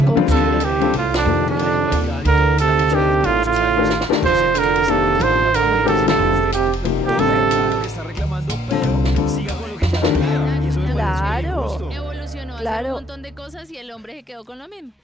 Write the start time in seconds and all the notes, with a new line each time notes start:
Already playing: C#3
0.07 mid tom
0.15 D3 G3 C4 F4, muted upright bass stroke, mid tom
0.28 D2 C3 A4, kick, crash
0.60 C3, hi-hat pedal, ride
0.65 G4
0.80 D3 G3 C4 F4 A4, ride
0.93 C2 A2, ride
0.97 F4
1.14 F2 D4, snare, ride
1.26 F2 C3 D#3 F3 A#3 G4
1.48 F2 D4
1.59 ride
1.91 D#2, hi-hat pedal, ride
2.25 D2 D3 A#4, ride
2.58 C3 A4, hi-hat pedal, ride
2.79 ride
2.91 C3 D4 D#4 G4 A4 A#4
2.95 G4
3.23 A1 A2 F4, ride
3.45 A2 F4
3.56 ride
3.76 D#3 A3 D4 G4 A#4
3.90 snare, hi-hat pedal
4.01 snare
4.09 D#3 A3 D4 G4 A#4, muted upright bass stroke, snare
4.22 F1 F3 C5, kick, crash
4.55 D3 A#4, hi-hat pedal, ride
4.76 ride
4.87 C3 D#3 A#3 D4 G4 A4, ride
5.20 A1 F3 C5, ride
5.53 D3 A#4, hi-hat pedal, ride
5.83 A#2 C3 D#3 G#3 C#4 F#4 G4 A#4
5.88 A4, ride
6.07 C3 D3 G3 C4 F4 A4, snare, ride
6.19 F1
6.52 C3 G4, hi-hat pedal, ride
6.73 ride
6.85 C3 F3 A#3 D#4 G4, ride
7.06 A#2 G4, muted upright bass stroke
7.18 A1 C3 D3 G3 C4 F4 A4, ride
7.51 hi-hat pedal, ride
7.71 ride
7.84 ride
8.17 D2, ride
8.49 A#1, hi-hat pedal, ride
8.70 D3 G3 C4 F4 A4, ride
8.82 C2, ride
9.04 snare
9.15 D2 D3 G3 C4 F4 A4, ride
9.48 D#2, hi-hat pedal, ride
9.81 F2, snare
9.93 snare
10.02 D2 D#3 A3 D4 G4 A#4, snare
10.08 D3
10.14 D2 C4, kick, crash
10.21 F4
10.27 A4
10.36 cymbal swell